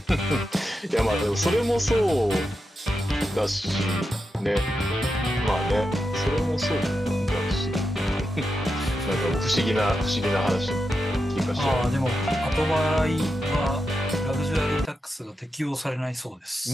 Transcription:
0.08 G1 G2, kick, open hi-hat, tambourine
0.18 G1 G2 G3
0.31 tambourine
0.42 muted overdriven electric guitar stroke, muted picked electric bass stroke
0.53 muted overdriven electric guitar stroke, muted picked electric bass stroke, snare, open hi-hat, tambourine
0.76 tambourine
0.89 snare
0.97 G1 G2, kick, open hi-hat, tambourine
1.10 D2 D3 D4
1.19 G1 G2, tambourine
1.32 G1 G2
1.42 E2 E3 E4, snare, open hi-hat, tambourine
1.53 G1 G2
1.63 tambourine
1.75 G1 G2
1.85 G1 G2 G3, kick, open hi-hat, tambourine
1.97 G1 G2
2.08 G1 G2, tambourine
2.30 D2 D3 D4, open hi-hat, tambourine
2.35 snare
2.42 G1 G2
2.53 muted overdriven electric guitar stroke, muted picked electric bass stroke, tambourine
2.76 open hi-hat, tambourine
2.87 G1 G2 G3, kick
2.98 G1 G2, tambourine
3.09 D2 D3 D4, kick, snare
3.20 G1 G2, snare, open hi-hat, tambourine
3.31 G1 G2
3.43 tambourine
3.64 G1 G2, snare, tambourine
3.74 G1 G2 G3
3.80 snare
3.89 tambourine
3.98 muted overdriven electric guitar stroke, muted picked electric bass stroke, snare
4.09 muted overdriven electric guitar stroke, muted picked electric bass stroke, high tom, tambourine
4.35 high tom, tambourine
4.46 mid tom
4.56 C2 C3 C4, kick, tambourine
4.68 mid tom
4.78 G1 G2 G3, mid tom, tambourine
4.89 A1 A2 A3
5.02 C2 C3 C4, mid tom, tambourine
5.15 floor tom
5.23 B1 B2 B3, floor tom, tambourine
5.37 floor tom
5.44 G1 G3 B3 D4, kick
5.49 G4, open hi-hat
5.69 G1 G3 B3 A4, kick, open hi-hat
5.92 G1 G3 B3, snare, open hi-hat
5.96 B4
6.13 G1 G3 B3 D4, open hi-hat
6.27 kick
6.38 G1 G3 B3, kick, open hi-hat
6.59 G1 G3 B3 D4 D5, open hi-hat
6.82 G1 G3 B3 B4, snare, open hi-hat
7.06 G1 G3 B3, open hi-hat
7.11 B4
7.28 G1 G3 B3 D4 A4, kick, open hi-hat
7.51 G1 G3 B3 G4, kick, open hi-hat
7.73 G1 G3 B3, snare, open hi-hat
7.96 G1 G3 B3 D4, open hi-hat
8.08 kick, snare
8.20 G1 G3 B3, kick, open hi-hat
8.41 G1 G3 B3 D4, open hi-hat
8.63 D2 D3 A3 D4, snare, open hi-hat
8.85 C2 C3 G3 C4, kick, open hi-hat
9.08 G1 G3 B3 D4 G4, open hi-hat
9.30 G3 B3
9.34 G1 A4, kick, open hi-hat
9.54 G1 G3 B3 B4, open hi-hat
9.58 snare
9.75 G1 G3 B3 D4, open hi-hat
9.90 kick, snare
9.98 G1 G3 B3, kick, open hi-hat
10.22 G1 G3 B3 D4 D5, open hi-hat
10.46 G1 G3 B3 B4, snare, open hi-hat
10.68 G1 G3 B3 B4, open hi-hat
10.90 G1 G3 B3 D4 A4, kick, open hi-hat
11.13 G1 G3 B3 G4, kick, open hi-hat
11.37 G1 G3 B3, snare, open hi-hat
11.59 G1 G3 B3 D4, open hi-hat
11.72 kick
11.82 G1 G3 B3, kick, open hi-hat
12.06 G1 G3 B3 D4, open hi-hat
12.22 snare
12.28 D2 D3 A3 D4 F5, open hi-hat
12.32 snare
12.44 D5
12.50 F1 F3 C4 F4, kick
12.54 A#4, open hi-hat
12.73 G1 G3 B3 D4 G4, open hi-hat
12.96 G1 G3 B3 A4, kick, open hi-hat
13.18 G1 G3 B3 B4, open hi-hat, tambourine
13.23 snare
13.42 G1 G3 B3 D4, open hi-hat
13.55 kick
13.66 G1 G3 B3, kick, open hi-hat
13.87 G1 G3 B3 D4 D5, open hi-hat
14.09 G1 G3 B3, open hi-hat, tambourine
14.13 B4, snare
14.33 G1 G3 B3 B4, open hi-hat
14.55 G1 G3 B3 D4, kick, open hi-hat
14.61 A4
14.78 G1 G3 B3, kick, open hi-hat

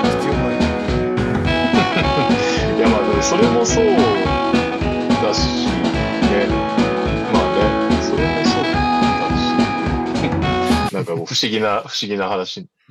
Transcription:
0.03 A1 A2 E3 F#3 A3 B3 C#4 E4, snare, hi-hat pedal
0.21 C#4 E4, snare
0.25 A3, snare
0.32 B1 B2 F#3 B3 D#4, kick, snare
0.36 F#4
0.50 B3 D#4 F#4, snare
0.60 D#2 B2 F#3 G#3 B3 D#4 F#4, snare, hi-hat pedal
0.78 D#4 F#4, snare
0.83 snare
0.88 A1 B2 F#3 B3 D#4 F#4, kick, snare
1.06 B3 D#4 F#4
1.16 B1 B2 F#3 G#3 B3 D#4 F#4, hi-hat pedal, mid tom
1.33 B3 D#4 F#4, muted upright bass stroke, floor tom
1.45 E1 E2 B2 E3 G#3 B3 E4, kick, snare
1.54 snare
1.62 E3 G#3 B3 E4, snare
1.73 G#1 E2 B2 C#3 E3 G#3 B3 E4 F#4, snare, hi-hat pedal
1.90 E3 G#3 B3 E4, snare
1.96 snare
2.01 C#2 E2 B2 E3 G#3 B3 C#4 E4, kick, snare
2.18 E3 G#3 B3 E4, muted upright bass stroke, snare
2.29 G#1 E2 B2 C#3 E3 G#3 B3 E4, snare, hi-hat pedal
2.46 E3 G#3 B3 E4, muted upright bass stroke, snare
2.51 snare
2.57 A1 A2 E3 A3 C#4 E4, kick, snare
2.66 snare
2.74 A3 C#4 E4, snare
2.84 C#2 A2 E3 F#3 A3 C#4 E4, snare, hi-hat pedal
3.01 A3 C#4 E4, muted upright bass stroke, snare
3.08 E3, snare
3.13 F#1 A2 A3 C#4 E4, kick, snare
3.29 A3 C#4 E4, muted upright bass stroke, snare
3.39 A1 A2 E3 F#3 A3 C#4 E4, snare, hi-hat pedal
3.57 A3 C#4 E4, snare
3.64 E2 B2, snare
3.68 E1 E3 G#3 B3 E4, kick, snare
3.85 E3 G#3 B3 E4, muted upright bass stroke, snare
3.95 G#1 E2 B2 C#3 E3 G#3 B3 E4 F#4, snare, hi-hat pedal
4.13 E3 G#3 B3 E4, snare
4.20 E3, snare
4.25 C#2 E2 B2 G#3 B3 C#4 E4, kick, snare
4.41 E3 G#3 B3 E4, muted upright bass stroke, snare
4.51 E1 E2 B2 C#3 E3 G#3 B3 E4, snare, hi-hat pedal
4.69 E3 G#3 B3 E4, muted upright bass stroke, snare
4.76 E2 B2, snare
4.80 E1 E3 G#3 B3 E4, kick, snare
4.90 snare
4.98 E3 G#3 B3 E4, muted upright bass stroke, snare
5.09 G#1 E2 B2 C#3 E3 G#3 B3 C#4 E4, snare, hi-hat pedal
5.26 E3 G#3 B3 E4, snare
5.32 E3, snare
5.37 C#2 E2 B2 G#3 B3 E4, kick, snare
5.54 E3 G#3 B3 E4, snare
5.64 B1 E2 B2 C#3 E3 G#3 B3 E4, snare, hi-hat pedal
5.82 E3 G#3 B3 E4, muted upright bass stroke, snare
5.93 A1 A2 E3 A3 C#4 E4, kick, snare, crash
6.10 A3 C#4 E4, snare
6.21 C#2 A2 E3 F#3 A3 C#4 E4 F#4, snare, hi-hat pedal
6.39 A3 C#4 E4, muted upright bass stroke, snare
6.45 snare
6.49 F#1 A2 E3 A3 C#4 E4, kick, snare
6.67 A3 C#4 E4, snare
6.77 A1 A2 E3 F#3 A3 B3 C#4 E4, snare, hi-hat pedal
6.95 A3 C#4 E4, muted upright bass stroke, snare
7.01 snare
7.05 A1 A2 E3 A3 C#4 E4, kick, snare
7.15 snare
7.23 A3 B3 C#4 E4, snare
7.33 C#2 A2 E3 F#3 A3 C#4 E4, snare, hi-hat pedal
7.51 A3 C#4 E4, snare
7.56 E3, snare
7.61 F#1 A2 A3 C#4 E4, kick, snare
7.79 A3 C#4 E4, snare
7.89 D#2 A2 E3 F#3 A3 C#4 E4, snare, hi-hat pedal
8.05 A3 C#4 E4, snare
8.12 E2, snare
8.17 E1 B2 E3 G#3 B3 E4, kick, snare
8.35 E3 G#3 B3 E4, snare
8.45 G#1 E2 B2 C#3 E3 G#3 B3 E4 F#4, snare, hi-hat pedal
8.63 E3 G#3 B3 E4, muted upright bass stroke, snare
8.69 snare
8.73 C#2 E2 B2 E3 G#3 B3 E4 G#4, kick, snare
8.91 E3 G#3 B3 E4, muted upright bass stroke, snare
9.01 E1 E2 B2 C#3 E3 G#3 B3 E4, snare, hi-hat pedal
9.19 E3 G#3 B3 E4, snare
9.25 snare
9.29 E1 E2 B2 E3 G#3 B3 E4 G#4, kick, snare
9.47 E3 G#3 B3 E4, snare
9.57 G#1 E2 B2 C#3 E3 G#3 B3 E4, snare, hi-hat pedal
9.76 E3 G#3 B3 E4, snare
9.82 E3, snare
9.86 C#2 E2 B2 G#3 B3 E4, kick, snare
10.03 E3 G#3 B3 E4, muted upright bass stroke, snare
10.13 A1 E2 B2 C#3 E3 G#3 B3 E4, snare, hi-hat pedal
10.31 E3 G#3 B3 E4, muted upright bass stroke, floor tom
10.41 B1 B2 F#3 B3 D#4 F#4, kick, snare
10.51 snare
10.59 B3 D#4 F#4, snare
10.69 D#2 B2 F#3 G#3 B3 D#4 F#4 G#4, snare, hi-hat pedal

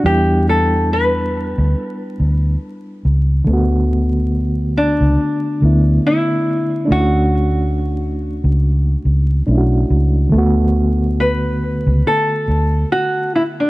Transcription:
0.00 G3 D4
0.05 E2 B3 G4
0.09 E4
0.49 A4
0.93 B4
1.58 D2
2.02 A4
2.20 D2
3.05 C#2
3.44 D2 D3 A3
3.50 B3 F#4
4.77 D4
5.01 C#2
5.61 D2 D3 A3 B3
5.65 E4
6.07 E4
6.85 A3 D4
6.91 D2 C#4 E4 F#4
7.00 F#4
8.44 C#2
9.05 C#2
9.47 B1 A3 C#4 D4
9.51 E4
9.58 F#4
9.90 C#2
10.29 D2 D3 A3
10.36 B3 F#4
11.20 B4
11.87 C#2
12.07 A4
12.48 D2
12.92 F#4
13.36 E4
13.60 D4

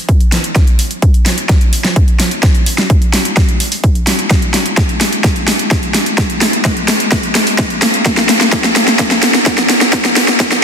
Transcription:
0.09 kick, closed hi-hat
0.20 closed hi-hat
0.32 snare, open hi-hat
0.44 closed hi-hat
0.55 kick, snare, closed hi-hat
0.67 closed hi-hat
0.79 open hi-hat
0.91 closed hi-hat
1.02 kick, closed hi-hat
1.14 closed hi-hat
1.26 snare, open hi-hat
1.38 closed hi-hat
1.49 kick, snare, closed hi-hat
1.61 closed hi-hat
1.73 open hi-hat
1.84 snare, closed hi-hat
1.96 kick, closed hi-hat
2.08 closed hi-hat
2.20 snare, open hi-hat
2.31 closed hi-hat
2.43 kick, snare, closed hi-hat
2.55 closed hi-hat
2.66 open hi-hat
2.78 snare, closed hi-hat
2.90 kick, closed hi-hat
3.02 closed hi-hat
3.13 snare, open hi-hat
3.25 closed hi-hat
3.37 kick, snare, closed hi-hat
3.49 closed hi-hat
3.60 open hi-hat
3.72 open hi-hat
3.84 kick, closed hi-hat
3.95 closed hi-hat
4.07 snare, open hi-hat
4.19 closed hi-hat
4.30 kick, snare, closed hi-hat
4.42 closed hi-hat
4.54 snare, open hi-hat
4.66 closed hi-hat
4.77 kick, snare, closed hi-hat
4.89 closed hi-hat
5.01 snare, open hi-hat
5.13 closed hi-hat
5.24 kick, snare, closed hi-hat
5.36 closed hi-hat
5.48 snare, open hi-hat
5.59 closed hi-hat
5.71 kick, snare, closed hi-hat
5.83 closed hi-hat
5.94 snare, open hi-hat
6.06 closed hi-hat
6.18 kick, snare, closed hi-hat
6.30 closed hi-hat
6.41 snare, open hi-hat
6.53 closed hi-hat
6.65 kick, snare, closed hi-hat
6.77 closed hi-hat
6.88 snare, open hi-hat
7.00 closed hi-hat
7.12 kick, snare, closed hi-hat
7.23 closed hi-hat
7.35 snare, open hi-hat
7.47 open hi-hat
7.58 kick, snare, closed hi-hat
7.70 closed hi-hat
7.82 snare, open hi-hat
7.94 closed hi-hat
8.06 kick, snare, closed hi-hat
8.17 snare, closed hi-hat
8.29 snare, open hi-hat
8.41 snare, closed hi-hat
8.52 kick, snare, closed hi-hat
8.64 snare, closed hi-hat
8.76 snare, open hi-hat
8.88 snare, closed hi-hat
8.99 kick, snare, closed hi-hat
9.11 snare, closed hi-hat
9.23 snare, open hi-hat
9.34 snare, closed hi-hat
9.46 kick, snare, closed hi-hat
9.58 snare, closed hi-hat
9.70 snare, open hi-hat
9.81 snare, closed hi-hat
9.93 kick, snare, closed hi-hat
10.05 snare, closed hi-hat
10.16 snare, open hi-hat
10.28 snare, closed hi-hat
10.40 kick, snare, closed hi-hat
10.52 snare, closed hi-hat

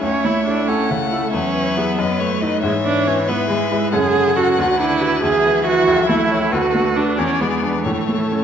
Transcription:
0.01 C#2 A3 C#4 C#5 E5
0.25 A3 E4
0.46 D4 E4 A4
0.67 A3 C#4 E4 A4 F#5
0.90 C#3 A3
1.12 E4 A4
1.33 E2 F#3 C#4 B4 E5
1.54 B3
1.77 B3 E4 G#4
1.98 F#2 B4 D#5
2.20 A3 B3 C#5
2.41 D#4 B4 D#5
2.62 G#2 E3 G#3 C#5 E5
2.85 B3 D4
3.07 C#4 E4 B4
3.28 G#3 B3 E4 B4 E5
3.50 G#3
3.72 E4 B4
3.92 F#2 C#3 G#4 A4 F#5
4.15 C#4
4.36 F#4 A4
4.57 D2 D3 B4
4.80 D4 E4
5.01 F#4 B4
5.23 D2 E3 G#4 E5
5.46 B3
5.66 E4 F#4 B4
5.88 C#2 A4
6.09 A3 E4
6.31 E4 C#5
6.52 D2 D3 F#4 B4
6.75 A3
6.96 D4 B4
7.18 E2 E3 C#4 G#4 D5
7.41 G#3 B3
7.63 D4 B4
7.85 A2 A3 A4 C#5
8.08 A3
8.32 C#4 C#5

